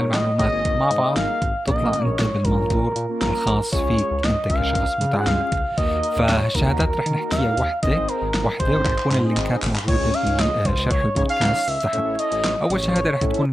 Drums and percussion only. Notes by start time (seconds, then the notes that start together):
0.14 snare, closed hi-hat
0.39 kick, closed hi-hat
0.65 kick, closed hi-hat
0.91 closed hi-hat
1.16 snare, closed hi-hat
1.42 kick, closed hi-hat
1.68 kick, closed hi-hat
1.93 closed hi-hat
2.19 snare, closed hi-hat
2.45 kick, closed hi-hat
2.70 kick, closed hi-hat
2.96 closed hi-hat
3.21 snare, closed hi-hat
3.47 closed hi-hat
3.73 kick, closed hi-hat
3.99 closed hi-hat
4.24 snare, closed hi-hat
4.50 kick, closed hi-hat
4.75 kick, closed hi-hat
5.01 closed hi-hat
5.27 snare, closed hi-hat
5.52 kick, closed hi-hat
5.78 kick, closed hi-hat
6.03 closed hi-hat
6.29 snare, closed hi-hat
6.55 kick, closed hi-hat
6.80 kick, closed hi-hat
7.06 closed hi-hat
7.32 snare, closed hi-hat
7.57 closed hi-hat
7.83 kick, closed hi-hat
8.09 closed hi-hat
8.34 snare, closed hi-hat
8.60 kick, closed hi-hat
8.86 kick, clap, closed hi-hat
8.98 clap
9.11 clap, closed hi-hat
9.37 clap, closed hi-hat
9.62 clap, open hi-hat
9.75 clap
9.88 kick, closed hi-hat, crash
10.14 closed hi-hat
10.27 closed hi-hat
10.39 snare, clap, closed hi-hat
10.65 kick, closed hi-hat
10.77 closed hi-hat
10.91 kick, closed hi-hat
11.16 kick, closed hi-hat
11.29 closed hi-hat
11.42 snare, clap, closed hi-hat
11.68 open hi-hat
11.80 closed hi-hat
11.93 closed hi-hat
12.19 closed hi-hat
12.32 closed hi-hat
12.44 snare, clap, closed hi-hat
12.70 closed hi-hat
12.83 closed hi-hat
12.96 closed hi-hat
13.21 kick, closed hi-hat
13.34 closed hi-hat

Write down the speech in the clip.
المعلومات مع بعض وتطلع أنت بالمنظور الخاص فيك أنت كشخص متعلم. فهالشهادات رح نحكيها وحدة وحدة ورح يكون ال لينكات موجودة بشرح البودكاست تحت. أول شهادة رح تكون